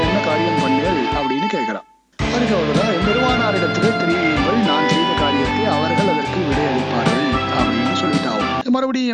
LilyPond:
<<
  \new Staff \with { instrumentName = "Lead electric guitar" } { \time 4/4 \key c \major \tempo 4 = 111 a'2. r4 | \key d \dorian r4 e''8 f''8 f''2 | d''8 b'4 b'8 a'4. r8 | r4 d''8 e''8 e''8 e''4 d''8 | }
  \new Staff \with { instrumentName = "Overdriven electric guitar" } { \time 4/4 \key c \major <g cis' e' a'>8 <g cis' e' a'>8 <g cis' e' a'>8 <g cis' e' a'>8 r2 | \key d \dorian <f a d' f'>2.~ <f a d' f'>8 <f a d' f'>8 | <b d' g'>2.~ <b d' g'>8 <b d' g'>8 | <e c' e' g'>2.~ <e c' e' g'>8 <e c' e' g'>8 | }
  \new Staff \with { instrumentName = "Picked electric bass" } { \clef bass \time 4/4 \key c \major a,,8 a,,4. r2 | \key d \dorian d,4. d,8 a,,4. f,8 | g,,8 r4 g,,8 g,,4. e,,8 | g,,4. g,,8 g,4. e,8 | }
  \new DrumStaff \with { instrumentName = "Drums" } \drummode { \time 4/4 <hh bd>8 hh8 <hh sn tamb>8 <hh bd>8 <cymc bd>4 r4 | <cymc bd>8 hh8 <hh sn tamb>8 <hh bd>8 <hh bd>8 hh8 <hh sn tamb>8 hh8 | <hh bd>8 hh8 <hh sn tamb>8 <hh bd>8 <hh bd>8 hh8 <hh sn tamb>8 hh8 | <hh bd>8 hh8 <hh sn tamb>8 <hh bd>8 <hh bd>8 hh8 <hh sn tamb>8 hh8 | }
>>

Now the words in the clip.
என்ன காரியம் பண்ணுங்கள் அப்படின்னு கேட்கிறா அதுக்கு பதிலா எம்பெருமானாரிடத்திலே தெரிவியுங்கள் நான் செய்த காரியத்தை அவர்கள் அதற்கு விடையளிப்பார்கள் அப்படின்னு சொல்லிட்டாவோ. மறுபடியும்